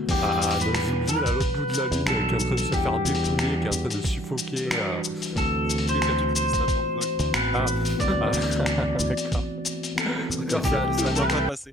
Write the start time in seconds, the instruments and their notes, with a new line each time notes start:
Already playing: tine electric piano D3 A3 B3 F#4
0.06 fretless electric bass E2, tine electric piano E3 G3, kick, open hi-hat, crash, shaker
0.10 tine electric piano D4 F#5, pedal steel guitar G4
0.42 open hi-hat, shaker
0.51 open hi-hat
0.60 pedal steel guitar B4, open hi-hat, shaker
0.75 finger snap, open hi-hat, shaker
1.07 pedal steel guitar B4, open hi-hat, shaker
1.26 kick, open hi-hat, shaker
1.41 kick, open hi-hat, shaker
1.74 open hi-hat, shaker
1.92 fretless electric bass E2, open hi-hat, shaker
2.04 fretless electric bass B1, tine electric piano E3 G3 D4 F#4, pedal steel guitar A4, finger snap, open hi-hat, shaker
2.40 shaker
2.57 open hi-hat, shaker
2.69 fretless electric bass E2, tine electric piano E3 G3, kick, open hi-hat
2.73 tine electric piano D4 F#5, pedal steel guitar G4, shaker
3.05 fretless electric bass E2, open hi-hat, shaker
3.15 open hi-hat
3.24 open hi-hat, shaker
3.39 finger snap, open hi-hat, shaker
3.71 fretless electric bass E2, open hi-hat, shaker
3.90 open hi-hat, shaker
4.04 kick, open hi-hat, shaker
4.38 open hi-hat, shaker
4.56 open hi-hat, shaker
4.69 tine electric piano E3 G3 D4 F#4, finger snap, open hi-hat, shaker
5.04 shaker
5.22 open hi-hat, shaker
5.33 fretless electric bass D2, tine electric piano E3 A3, kick, open hi-hat
5.37 tine electric piano C4 F#4, pedal steel guitar A4, shaker
5.69 open hi-hat, shaker
5.78 open hi-hat
5.88 pedal steel guitar C5, open hi-hat, shaker
6.02 finger snap, open hi-hat, shaker
6.35 pedal steel guitar C5, open hi-hat, shaker
6.53 kick, open hi-hat, shaker
6.68 kick, open hi-hat, shaker
7.01 open hi-hat, shaker
7.19 fretless electric bass D2, open hi-hat, shaker
7.32 fretless electric bass A1, tine electric piano E3 B3 C4 F#4, finger snap, open hi-hat, shaker
7.36 pedal steel guitar B4
7.67 shaker
7.85 open hi-hat, shaker
7.96 fretless electric bass D2, tine electric piano E3 B3, kick
8.00 tine electric piano C4 F#4, pedal steel guitar D5, open hi-hat, shaker
8.33 fretless electric bass D2, open hi-hat, shaker
8.42 open hi-hat
8.51 open hi-hat, shaker
8.66 finger snap, open hi-hat, shaker
8.99 fretless electric bass D2, open hi-hat, shaker
9.17 open hi-hat, shaker
9.32 kick, open hi-hat, shaker
9.65 open hi-hat, shaker
9.83 open hi-hat, shaker
9.96 tine electric piano E3 B3 C4 A4, finger snap, open hi-hat, shaker
10.32 shaker
10.49 open hi-hat, shaker
10.60 tine electric piano E3 A3, analog synth pad A4 E5
10.64 fretless electric bass C2, tine electric piano C4 G4, pedal steel guitar G4, analog synth pad G5, kick, open hi-hat, shaker
10.98 open hi-hat, shaker
11.06 open hi-hat
11.15 pedal steel guitar B4, open hi-hat, shaker
11.30 finger snap, open hi-hat, shaker